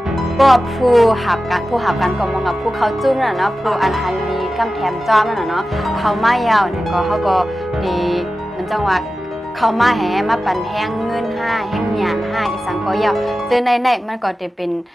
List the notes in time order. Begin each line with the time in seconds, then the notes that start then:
0.05 E1 E2 E5
0.18 B5
0.30 E5
0.41 G#4
0.54 E5
0.65 B5
0.76 E5
0.88 G#4
0.99 B2 E5
1.10 B5
1.22 E5
1.34 G#4
1.45 E5
1.56 B5
1.67 E5
1.79 G#4
1.89 C#2 E5
2.03 C#6
2.15 E5
2.26 G#4
2.37 E5
2.50 C#6
2.62 E5
2.74 G#4
2.86 G#2 E5
2.98 C#6
3.10 E5
3.23 G#4
3.35 E5
3.46 C#6
3.58 E5
3.71 G#4
3.82 D2 F5
3.94 B5
4.07 F5
4.18 G#4
4.29 F5
4.40 B5
4.52 F5
4.65 G#4
4.76 D3 F5
4.89 B5
5.01 F5
5.13 G#4
5.25 F5
5.37 B5
5.48 F5
5.59 G#4
5.71 D#1 D#2 D#5
5.84 D#4 A#5
5.97 D#5
6.10 G4
6.22 D#5
6.35 A#5
6.47 D#5
6.61 G4
6.73 E2 B4
6.86 B3 G#5
6.98 B4
7.10 G#4
7.22 B4
7.35 G#5
7.47 B4
7.61 G#4
7.72 D#1 D#2 D#5
7.86 D#4 A#5
8.00 D#5
8.12 G#4
8.25 D#5
8.38 A#5
8.52 D#5
8.66 G#4
8.79 D#2 D#5
8.91 D#4 A#5
9.05 D#5
9.17 G4
9.31 D#5
9.44 A#5
9.57 D#5
9.69 G4
9.80 G#1 G#2
9.93 D#3
10.06 G#4
10.18 B4
10.31 D#5
10.43 G#5
10.54 B5
10.66 G#5
10.77 G#2
10.89 D#3
11.01 G#4
11.13 B4
11.24 D#5
11.36 G#5
11.49 B5
11.62 G#5
11.72 G#1 G#2
11.85 G#3
11.98 G#4
12.09 C#5
12.22 E5
12.33 G#5
12.45 C#6
12.57 G#5
12.69 G#2
12.81 G#3
12.93 G#4
13.04 C#5
13.15 E5
13.27 G#5
13.39 C#6
13.50 G#5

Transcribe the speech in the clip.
ปัวผู้หับกันผู้หับกันก็มองกับผู้เขาจุ้มน่ะเนาะผู้อ๋อค่ะอันฮันลีกำแถมจอมนั่นน่ะเนาะอ๋อๆเขามายาวเนี่ยก็เขาก็ดีมันจังว่าเขามาแหมาปั่นแห้งเงินห้าแห้งหยานห้าอีสังก็ยาวเจอในในมันก็จะเป็น